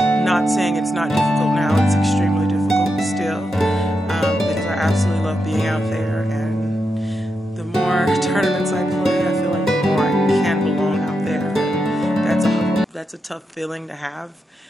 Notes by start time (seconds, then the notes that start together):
Already playing: D3 A3 D4 F#5
1.10 D3 A3
1.14 D4 A5
1.70 G2 B3
1.75 D4 G5
2.70 F#5
2.86 D5
2.98 E5
3.52 F#2 A3
3.58 D4 A4
4.09 B4
4.22 C#5
4.40 D5
4.57 E5
4.82 G2 B3
4.87 E4 D5
5.52 A2 A3
5.57 E4 C#5
7.74 D3 A3 F#4
7.91 F#3
8.07 C#4 D4 A4
8.26 F#3
8.42 D4 F#4 D5
8.60 F#3
8.75 D4
8.92 F#3
9.05 D4 E4 C#5
9.20 F#3
9.37 D4
9.53 F#3
9.67 D3 D4 B4
9.83 G3 B3 G4
9.97 B3 C#4 A4
10.12 G3
10.29 B3 G4
10.46 G3
10.61 B3
10.78 G3
10.94 B3
11.07 G3
11.26 B3
11.40 G3
11.55 D3 D4 A4
11.73 F#3
11.85 A3
12.03 F#3
12.16 A3
12.30 F#3
12.43 A3 E4 C#5
12.61 F#3
12.76 A3 F#4 D5